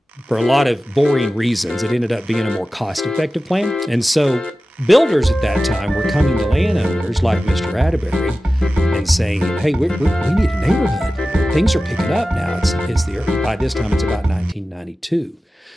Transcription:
0.09 long guiro
0.40 E4 G4 C5, short guiro
0.57 short guiro
0.73 long guiro
1.05 E4 G4 C5, short guiro
1.21 short guiro
1.37 long guiro
1.69 F4 A4 C5, short guiro
1.86 short guiro
2.02 long guiro
2.33 F4 A4 C5, short guiro
2.50 short guiro
2.65 long guiro
2.97 E4 G4 C5, short guiro
3.15 short guiro
3.31 long guiro
3.62 E4 G4 C5, short guiro
3.79 short guiro
3.95 long guiro
4.26 F4 A4 C5, short guiro
4.44 short guiro
4.60 long guiro
4.91 F4 A4 C5, short guiro
5.08 short guiro
5.23 C2 C5, bombo low, bombo rim, long guiro
5.55 E4 G4 C5 D5, bombo rim, high conga, short guiro
5.71 E5, bombo rim, short guiro
5.88 C2 D5, bombo rim, long guiro
6.03 E4 G4 C5, high conga
6.19 C2 E4 G4 C5, bombo low, bombo rim, high conga, short guiro
6.36 C5, bombo rim, short guiro
6.52 F2 A4, bombo low, bombo rim, long guiro
6.84 F4 A4 C5, bombo rim, high conga, short guiro
7.00 bombo rim, short guiro
7.16 F2, bombo rim, long guiro
7.32 F4 A4 C5, high conga
7.48 F2 F4 A4 C5, bombo low, bombo rim, high conga, short guiro
7.64 bombo rim, short guiro
7.80 C2, bombo low, bombo rim, long guiro
8.12 E4 G4 C5, bombo rim, high conga, short guiro
8.29 bombo rim, short guiro
8.45 C2, bombo rim, long guiro
8.61 E4 G4 C5, high conga
8.76 E2 E4 G4 C5, bombo low, bombo rim, high conga, short guiro
8.92 bombo rim, short guiro
9.08 F2, bombo low, bombo rim, long guiro
9.41 F4 A4 C5, bombo rim, high conga, short guiro
9.57 bombo rim, short guiro
9.74 F2, bombo rim, long guiro
9.89 F4 A4 C5, high conga
10.05 F2 F4 A4 C5 F5, bombo low, bombo rim, high conga, short guiro
10.21 bombo rim, short guiro
10.37 C2 E5, bombo low, bombo rim, long guiro
10.69 E4 G4 C5 G5, bombo rim, high conga, short guiro
10.84 G5, bombo rim, short guiro
11.00 C2 E5, bombo rim, long guiro
11.17 E4 G4 C5 D5
11.34 C2 E4 G4 C5, bombo low, bombo rim, high conga, short guiro
11.50 C5, bombo rim, short guiro
11.66 F2 C5, bombo low, bombo rim, long guiro
11.81 D5
11.98 F4 A4 C5 E5, bombo rim, high conga, short guiro
12.14 F5, bombo rim, short guiro
12.31 F2, bombo rim, long guiro
12.47 F4 A4 B4
12.63 F2 F4 A4 C5, bombo low, bombo rim, high conga, short guiro
12.79 bombo rim, short guiro
12.95 C2, bombo low, bombo rim, long guiro
13.27 E4 G4 C5, bombo rim, high conga, short guiro
13.44 bombo rim, short guiro
13.60 C2, bombo rim, long guiro
13.75 E4 G4 C5
13.91 C2 E4 G4 C5, bombo low, bombo rim, high conga, short guiro
14.08 bombo rim, short guiro
14.24 F2, bombo low, bombo rim, long guiro

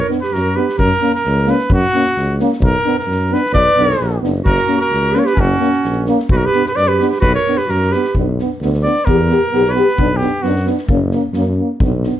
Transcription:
0.01 A#4
0.08 B3 D4, snare
0.21 G4 B4, snare
0.32 F#2 F#4 A#4, snare
0.56 B3 D4 G4 B4
0.69 snare
0.78 F#2 A#4, kick
1.01 A#3 C#4, snare
1.15 A#4, snare
1.25 C#2, snare
1.46 A#3 C#4, snare
1.50 B4
1.59 snare
1.70 F#2, kick
1.74 F#4
1.93 A#3 C#4, snare
2.06 snare
2.17 C#2, snare
2.40 A#3 C#4, snare
2.52 snare
2.61 B1 A#4, kick
2.85 B3 D4, snare
2.99 A#4, snare
3.07 F#2
3.11 snare
3.31 B3 D4 B4, snare
3.46 snare
3.52 B1 B4 D5, kick
3.69 snare
3.76 B1 B3 D4, snare
3.91 snare
3.99 A#1, snare
4.22 F#1 B3 D4, snare
4.43 F#1 F#4 A#4, kick
4.67 A#3 C#4, snare
4.77 F#4 A#4, snare
4.90 C#2, snare
5.11 C#4 G4 B4
5.15 A#3 A#4, snare
5.19 C#5
5.24 G4 B4, snare
5.35 F#1 C#4, kick
5.40 F#4
5.59 A#3 C#4, snare
5.73 snare
5.84 A#1, snare
6.06 A#3 C#4, snare
6.19 snare
6.29 B1 F#4 B4, kick
6.37 F#4 A#4
6.45 G4 B4
6.52 B3 D4, snare
6.65 G4 B4, snare
6.72 B4 D5
6.76 F#2, snare
6.87 G4 B4
7.00 B3 D4, snare
7.09 G4 B4, snare
7.20 B1 F#4 B4, kick
7.35 A#4 C#5
7.46 B3 D4, snare
7.57 G4 B4, snare
7.65 F#2 F#4, snare
7.70 A#4
7.81 snare
7.89 G4 B4, snare
7.94 B3 D4
8.04 snare
8.15 B1 B3 D4, kick
8.39 B3 D4, snare
8.61 D2 B3, snare
8.65 D4
8.74 snare
8.83 B3 D4 D5, snare
8.96 snare
9.05 E2 B3 G4 A#4, kick
9.29 B3 G4, snare
9.52 B1 B3 G4, snare
9.65 snare
9.69 B4 C#5
9.74 B3 G4, snare
9.88 snare
9.97 B1 B3 D4, kick
10.17 B3 G4
10.21 D4, snare
10.42 F#2 B3 D4 F#4, snare
10.56 snare
10.66 B3 D4, snare
10.78 snare
10.88 F#1 A#3 C#4, kick
11.11 A#3 C#4, snare
11.33 F#2 A#3 C#4, snare
11.59 A#3 C#4
11.80 B1 B3 D4, kick
12.03 B3 D4, snare

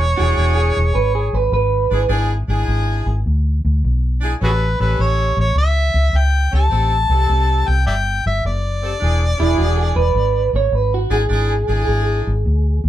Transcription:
Already playing: E1 C#5
0.17 E1 D4 E4 F#4 G#4
0.37 E1
0.56 G#4
0.77 E1
0.95 G#1 B4
1.15 G#4
1.33 G#1 B4
1.52 G#1 B4
1.90 G#1 D4 E4 G#4
2.08 G#1 D4 E4 G#4
2.48 G#1 D4 E4 G#4
2.68 G#1
3.06 G#1
3.26 D2
3.65 D2
3.84 B1
4.21 D4 E4 G#4
4.40 A1 C#4 G4 A4
4.44 F#4 G#4 B4
4.78 A1 C#4 G4 A4 B4
4.99 A1 C#5
5.37 A1 C#5
5.56 C#2 E5
5.94 C#2
6.13 C#2
6.17 G5
6.52 C#2 C#4 G4 A4 A5
6.70 A1 C4 G4 A4
7.09 C2 C4 G4 A4
7.29 C2
7.68 C2 G5
7.86 G1 D5 E5 G5
8.26 G1 E5
8.45 F#1 D5
8.81 C4 G4 A4
9.00 E1 D4 E4 G#4
9.37 E1 D4 E4 G#4
9.58 E1 F#4
9.77 G#4
9.95 E1 B4
10.14 G#1
10.53 G#1 C#5
10.72 G#1 B4
10.94 F#4
11.09 G#1 D4 E4 G#4
11.13 G#4
11.29 G#1 D4 E4 G#4
11.67 G#1 D4 E4 G#4
11.88 G#1
12.27 G#1
12.46 D2
12.84 D2

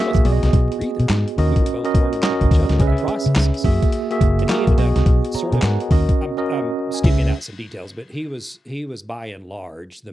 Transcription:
Already playing: A#3 F#4 G#4 E5
0.15 A#1, kick, closed hi-hat
0.25 B1 B3 F#4 G#4 D5, open hi-hat
0.32 D#5
0.43 C2, snare, closed hi-hat
0.53 B1, kick, closed hi-hat
0.72 closed hi-hat
0.81 muted fingered electric bass stroke, closed hi-hat
1.00 B2, closed hi-hat
1.09 G#2, snare, clap, closed hi-hat
1.28 closed hi-hat
1.38 D#2 C#4 F#4 A#4 D#5, open hi-hat
1.56 kick, closed hi-hat
1.66 closed hi-hat
1.84 C#4 F#4 A#4 D#5, closed hi-hat
1.95 kick, closed hi-hat
2.13 closed hi-hat
2.23 C#4 F#4 A#4 D#5, snare, clap, closed hi-hat
2.41 G#1, kick, closed hi-hat
2.51 D#2, kick, open hi-hat
2.69 D2, snare, closed hi-hat
2.80 C#2 C#4 G#4 B4 D#5, kick, closed hi-hat
2.87 E5
2.98 closed hi-hat
3.08 muted fingered electric bass stroke, closed hi-hat
3.26 C#3, closed hi-hat
3.36 C#2, snare, clap, closed hi-hat
3.54 closed hi-hat
3.64 F#2 A#3 F#4 G#4 E5, kick, open hi-hat
3.82 kick, closed hi-hat
3.92 closed hi-hat
4.11 A#3 F#4 G#4 E5, closed hi-hat
4.21 F#1, kick, closed hi-hat
4.39 closed hi-hat
4.49 A#3 F#4 G#4 A#4, snare, clap, closed hi-hat
4.67 A#1, kick, closed hi-hat
4.78 B1 B3 F#4 G#4 D#5, open hi-hat
4.96 C2, snare, closed hi-hat
5.06 B1, kick, closed hi-hat
5.25 closed hi-hat
5.34 C#5 A#5, muted fingered electric bass stroke, closed hi-hat
5.52 B2 B4 G#5, closed hi-hat
5.62 G#2 A#4 F#5, snare, clap, closed hi-hat
5.80 F#4 D#5, closed hi-hat
5.91 D#2 C#4 F#4 A#4 D#5, kick, open hi-hat
6.09 kick, closed hi-hat
6.37 C#4 F#4 A#4 D#5
6.94 G#5
7.04 C#2 C#4 G#4 B4 E5, kick, crash

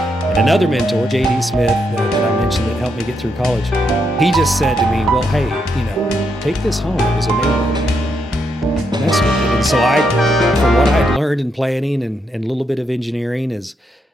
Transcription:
Already playing: F2 D#3 C4 D4 A#4 G5
0.21 D#5, ride
0.34 G2 D#3 A#3 D4 G5, ride
0.76 G#2 D5, hi-hat pedal, ride
0.81 D#5
1.11 ride
1.23 A#2 G5, snare, ride
1.54 D#5, kick
1.68 G#2 G5, hi-hat pedal, ride
1.97 F3 B3 D4 G4, ride
2.11 G2 F3 B3 D4 D5, snare, ride
2.42 kick
2.55 D#2, hi-hat pedal, ride
2.86 ride
2.99 D2, ride
3.44 B1, hi-hat pedal, ride
3.72 F3 B3 D4 G4, ride
3.87 G1 F3 B3 D4 F5, ride
4.18 G5
4.32 F#1 B5, hi-hat pedal, ride
4.63 G#5, ride
4.76 F1 G5, snare, ride
5.08 B5, kick
5.21 G1, hi-hat pedal, ride
5.51 F3 G#3 D#4 G4, muted upright bass stroke
5.65 F1, ride
5.95 G3 G#3 D#4, muted upright bass stroke
6.09 G1, hi-hat pedal, ride
6.41 ride
6.53 G#1, ride
6.98 A#1 F3 G#3 D#4 G4 G#5, hi-hat pedal, ride
7.29 C6, ride
7.42 C2 D#3 A#3 C4 D4 A#4, ride
7.74 snare
7.87 D2, hi-hat pedal, ride
8.32 D#2, ride
8.62 D#3 A#3 D4, kick
8.76 G2, hi-hat pedal
8.92 snare
9.07 G3 A#3 D#4 G4 D5 D#5, snare
9.21 C2, kick, crash
9.65 D2 G3 A#3 D#4, hi-hat pedal, ride
9.70 G4 D5 D#5 A#5
9.95 D#3 C4 D4 A#4, snare, ride
10.09 A#1 A#3 G4, ride
10.13 D#4 A#4 D5 G5
10.25 snare
10.39 D#3 C4 D4 F4, snare
10.53 C2 F4, snare, hi-hat pedal, ride
10.59 D4 G4 A#4 F5
10.85 G#3 C4 D#4 G4 G#4 D#5, snare, ride
10.98 F1 F3 G#3 D#4 F4

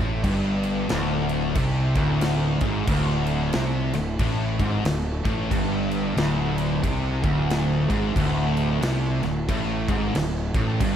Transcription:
Already playing: A1 A2
0.24 G1 G2, kick, crash
0.63 crash
0.89 D1 D2, snare, crash
1.29 crash
1.55 C2 C3, kick, crash
1.95 D1 D2, kick, crash
2.21 snare, crash
2.61 G#1 G#2, kick, crash
2.87 D1 D2, kick, crash
3.27 crash
3.53 C2 C3, snare, crash
3.93 D1 D2, snare, crash
4.19 A1 A2, kick, crash
4.59 G#1 G#2, kick, crash
4.83 D1 D2, snare, crash
5.25 A1 A2, kick, crash
5.51 G1 G2, kick, crash
5.91 crash
6.16 D1 D2, snare, crash
6.58 crash
6.83 C2 C3, kick, crash
7.22 D1 D2, kick, crash
7.50 snare, crash
7.89 G#1 G#2, kick, crash
8.15 D1 D2, kick, crash
8.57 crash
8.82 C2 C3, snare, crash
9.22 D1 D2, snare, crash
9.49 A1 A2, kick, crash
9.88 G#1 G#2, kick, crash
10.15 D1 D2, snare, crash
10.54 A1 A2, kick, crash
10.80 G1 G2, kick, crash

